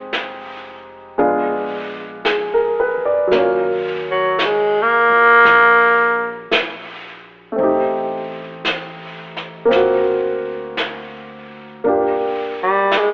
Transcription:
Already playing: F1 G#3 C4 D#4 G4
0.13 brush sweep, snare, hi-hat pedal
1.18 A#1 G#3 B3 D4 F4, brush sweep
2.25 G#4, brush sweep, snare, hi-hat pedal
2.54 A#4
2.80 B4
2.97 muted upright bass stroke
3.05 D5
3.27 F#3
3.31 D#2 A#3 C#4, brush sweep, snare
3.38 F4
4.11 F#3
4.39 brush sweep, snare, hi-hat pedal
4.46 G#3
4.83 A#3
5.10 A#2
5.45 A#1, brush sweep, snare
6.51 A#1, brush sweep, snare, hi-hat pedal
7.52 A3 C4
7.58 A1 D#4, brush sweep
7.63 G4
8.65 brush sweep, snare, hi-hat pedal
9.37 snare
9.65 A#3 C4
9.71 D2 F4, brush sweep, snare
9.76 F#4
10.77 brush sweep, snare, hi-hat pedal
11.84 G1 A#3 D4 F4, brush sweep
11.88 G4
12.63 G3
12.91 brush sweep, snare, hi-hat pedal
12.98 G#3

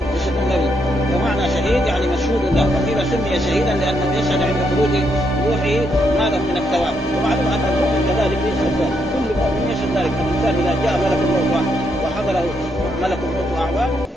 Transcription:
Already playing: C2 C3 D4 B4 G5 G6 B6
0.79 G3 B3
1.67 F#6, taiko
2.52 C2 C3 F#3 D4 D5, taiko
3.37 F#5, taiko
4.21 F#3 D4
5.08 taiko
5.92 C2 C3 D#3 D#4 D5 G5, taiko
6.78 taiko
7.63 D#3 D5 G5 G6
8.49 taiko
8.91 F#6
9.34 C2 C3 D#3 D#4 D5 G5, taiko
10.20 taiko
11.06 D#3 D5
11.92 taiko
12.78 C2 C3 G3 B3 D4 B4 G5, taiko

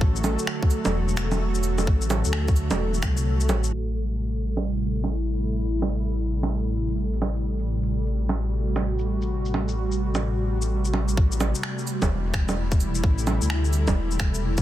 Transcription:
Already playing: D3 F#3 A3 F#4 A4
0.01 A1, kick
0.16 shaker
0.24 low bongo, cabasa
0.39 shaker
0.47 finger snap
0.63 kick
0.70 cabasa
0.85 E1, low bongo, shaker
1.08 shaker
1.17 finger snap, cabasa
1.32 low bongo, shaker
1.55 shaker
1.63 cabasa
1.78 low bongo, shaker
1.87 A1, kick
2.02 shaker
2.10 low bongo, cabasa
2.25 D2, shaker
2.33 finger snap
2.48 kick, shaker
2.56 cabasa
2.71 E1, low bongo, shaker
2.94 shaker
3.03 C2, finger snap, kick, cabasa
3.17 cabasa, shaker
3.41 shaker
3.49 A1, low bongo, cabasa
3.64 shaker
3.72 A1 C3
3.79 G3
3.87 shaker
4.10 shaker
4.26 E4
4.34 shaker
4.57 low bongo, shaker
5.04 low bongo, shaker
5.27 shaker
5.50 shaker
5.74 shaker
5.82 low bongo
5.97 shaker
6.20 shaker
6.43 low bongo, shaker
6.90 shaker
7.13 shaker
7.22 low bongo
7.36 shaker
7.59 shaker
7.83 shaker
7.94 F#4
8.06 shaker
8.29 low bongo, shaker
8.76 low bongo, shaker
8.99 shaker
9.22 shaker
9.46 shaker
9.54 low bongo
9.69 shaker
9.92 shaker
10.15 low bongo, shaker
10.62 shaker
10.85 shaker
10.94 low bongo
11.08 shaker
11.17 A1, kick
11.32 A3, shaker
11.41 low bongo, cabasa
11.55 shaker
11.63 finger snap
11.78 shaker
11.87 cabasa
12.02 E1, kick, low bongo, shaker
12.10 E4
12.34 finger snap, kick, cabasa
12.49 low bongo, shaker
12.66 A4
12.72 kick, shaker
12.80 cabasa
12.95 shaker
13.04 A1, kick
13.18 shaker
13.27 low bongo, cabasa
13.42 D2, shaker
13.50 finger snap
13.64 shaker
13.73 cabasa
13.88 E1, kick, low bongo, shaker
14.11 shaker
14.20 finger snap, kick, cabasa
14.34 cabasa, shaker
14.57 kick, shaker

